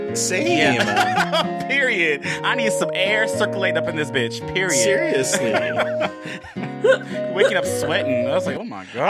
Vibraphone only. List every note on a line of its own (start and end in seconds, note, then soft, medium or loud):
0.12 0.28 A#4 medium
0.30 0.46 C#5 medium
0.48 0.63 F5 medium
0.66 0.90 G#5 medium
0.92 1.17 F#5 medium
1.19 1.68 F5 medium
2.53 2.78 C#5 medium
2.81 3.06 D#5 medium
3.07 3.32 C#5 medium
3.36 3.84 D#5 medium
4.70 4.95 C#5 medium
4.98 5.22 D#5 medium
5.25 5.49 C#5 medium
5.52 6.00 D#5 medium
7.14 7.38 D#5 medium
7.40 7.65 C#5 medium
7.68 7.92 B4 medium
7.94 8.19 D#5 loud
8.22 8.46 C#5 medium